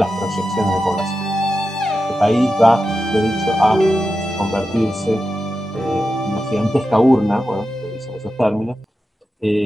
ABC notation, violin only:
X:1
M:3/4
L:1/8
Q:1/4=62
K:C
V:1 name="Violin"
b2 a2 d2 | g2 e2 d2 | d2 c3 z |]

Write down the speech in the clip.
las proyecciones de población. Este país va, de hecho, a convertirse eh, en una gigantesca urna, bueno, lo dicen esos términos,